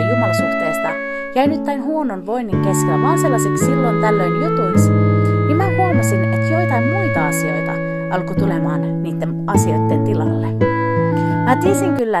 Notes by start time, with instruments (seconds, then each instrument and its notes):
Already playing: nylon-string guitar A2, clarinet E5
0.38 nylon-string guitar A3 C#4
0.89 clarinet C#5
1.45 nylon-string guitar A3 C#4
2.51 nylon-string guitar D3 A3 D4, clarinet F#4
3.60 nylon-string guitar E3 A3 C#4, clarinet G#4
4.46 clarinet A4
4.73 nylon-string guitar G#2 E3 D4, clarinet G#4
5.61 clarinet B4
5.92 nylon-string guitar A2, clarinet C#5
7.15 nylon-string guitar E3 C#4
8.37 nylon-string guitar E3 C#4
9.54 nylon-string guitar A2 A4
9.91 nylon-string guitar C#4
10.26 nylon-string guitar E4
10.61 nylon-string guitar C#4 B4, clarinet E4
10.96 nylon-string guitar E3
11.12 clarinet D4
11.31 nylon-string guitar E4
11.65 clarinet C#4, nylon-string guitar D4 C#5